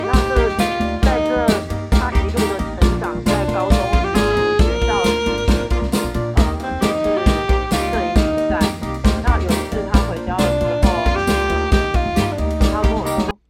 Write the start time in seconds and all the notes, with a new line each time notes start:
0.04 G4
0.13 A#3 D#4 G4 A#4 C5, kick, snare, ride, tambourine
0.24 muted upright bass stroke
0.35 F2 D#3 G3 A#3 D#4 G4 A#4 D#5, kick, ride
0.48 snare
0.57 C#2 D#3 G3 A#3 D#4 F4 G4 A#4 D#5, snare, ride, tambourine
0.80 D2 A#3 D#4 G4 A#4 D5, ride
0.98 F4
1.02 D#2 D#3 A#3 D#4 G4 A#4 F5, kick, snare, ride, tambourine
1.24 A#3 D#4 G4 A#4 D#5, ride
1.36 D#2
1.47 F2 D#3 G3 A#3 D#4 G4 A#4 D#5, snare, ride, tambourine
1.67 G2 D#3 G3 A#3 D#4 G4 A#4 D#5, ride
1.91 D2 A#3 D#4 G4 A#4 F5, kick, snare, ride, tambourine
2.12 D#2 D#3 G3 A#3 D#4 G4 A#4 D#5, kick, ride
2.27 snare
2.36 D#3 G3 A#3 D#4 G4 A#4 D#5, snare, ride, tambourine
2.49 ride
2.58 A1 A#3 D#4 G4 A#4 D#5, ride
2.81 A#1 A#2 A#3 D4 F4 A#4 D5, kick, snare, ride, tambourine
3.03 A#3 D4 F4 A#4 F5, ride
3.15 A#1
3.25 C2 D3 F3 A#3 D4 F4 A#4 D5, snare, ride, tambourine
3.47 A#2 D3 F3 A#3 D4 F4 A#4 F5, ride
3.60 ride
3.70 A#2 A#3 D4 F4 A#4 D5, kick, snare, ride, tambourine
3.91 F2 D3 F3 A#3 D4 F4 A#4 F5, kick, ride
4.04 G4
4.13 G#1 D3 F3 A#3 D4 F4 G#4 A#4 D5, snare, ride, tambourine
4.27 ride
4.37 A1 A#3 D4 F4 A#4 C5, ride
4.59 A#1 A#2 A#3 D4 F4 A#4 D5, kick, snare, ride, tambourine
4.81 A#3 D4 F4 A#4 F5, kick, ride
4.93 A#1
5.03 D2 D3 F3 A#3 D4 F4 A#4 C5, snare, ride, tambourine
5.25 G#1 D3 F3 A#3 D4 F4 A#4 D5, ride
5.38 ride
5.48 A#1 A#3 D4 F4 A#4 C5, kick, snare, ride, tambourine
5.60 A#1
5.70 D3 F3 A#3 D4 F4 A#4 D5, kick, ride
5.82 C2, snare
5.92 D3 F3 A#3 D4 F4 A#4 D5, muted upright bass stroke, snare, ride, tambourine
6.04 A#1, ride
6.14 A#2 A#3 D4 F4 A#4 D5, ride
6.36 D#2 D#3 A#3 D#4 G4 A#4 D#5, kick, snare, ride, tambourine
6.59 A#3 C4 D#4 G4 A#4 F5, ride
6.71 D#2
6.82 F2 D#3 G3 A#3 D#4 G4 A#4 C5, snare, ride, tambourine
7.04 G2 D#3 G3 A#3 D#4 G4 A#4 D#5, ride
7.17 G4
7.26 D#3 A#3 D#4 G4 A#4 D#5, kick, snare, ride, tambourine
7.48 A#1 D#3 G3 A#3 D#4 G4 A#4 C5, kick, ride
7.65 G4
7.71 C#2 D#3 G3 A#3 D#4 F4 G4 A#4 D#5, snare, ride, tambourine
7.83 ride
7.93 D2 A#3 D#4 G4 A#4 D#5, ride
8.15 D#2 D#3 A#3 D#4 G4 A#4 F5, kick, snare, ride, tambourine
8.37 A#3 D#4 G4 A#4 D#5, ride
8.49 D#2
8.59 F2 D#3 G3 A#3 D#4 G4 A#4 D#5, snare, ride, tambourine
8.81 C2 D#3 G3 A#3 D#4 G4 A#4 D#5, ride
8.94 ride
9.04 D2 A#3 D#4 G4 A#4 C5, kick, snare, ride, tambourine
9.27 D#2 D#3 G3 A#3 D#4 G4 A#4 D#5, kick, ride
9.39 snare
9.48 D#3 G3 A#3 D#4 G4 A#4 C5, snare, ride, tambourine
9.60 ride
9.71 A1 A#3 D#4 G4 A#4 D5, ride
9.94 A#1 A#2 A#3 D4 F4 A#4 D5, kick, snare, ride, tambourine
10.15 A#3 D4 F4 A#4 C5, ride
10.28 A#1
10.38 C2 D3 F3 A#3 D4 F4 A#4 D5, snare, ride, tambourine
10.60 A#2 D3 F3 A#3 D4 F4 A#4 D5, ride
10.82 A#2 A#3 D4 F4 A#4 D5, kick, snare, ride, tambourine
11.04 F2 D3 F3 A#3 D4 F4 A#4 D5, kick, ride
11.16 G4, snare
11.27 C#2 D3 F3 A#3 D4 F4 A#4 D5, snare, ride, tambourine
11.39 ride
11.49 D2 A#3 D4 F4 A#4 C5, ride
11.71 D#2 D#3 A#3 D#4 G4 A#4 D#5, kick, snare, ride, tambourine
11.93 A#3 D#4 F4 G4 A#4 D#5, kick, ride
12.05 D#2
12.16 G2 D#3 G3 A#3 D#4 G4 A#4 D#5, snare, ride, tambourine
12.32 D4
12.37 D2 D#3 G3 A#3 D#4 G4 A#4 D#5, ride
12.50 ride
12.60 A#3 D#4 G4 A#4 D5, kick, snare, ride, tambourine
12.72 D#2
12.82 D2 D#3 G3 A#3 D#4 G4 A#4 F5, kick, ride
12.95 C2, snare
13.04 D#3 G3 A#3 D#4 G4 A#4 D#5, tambourine
13.18 D2, snare
13.28 A#3 D#4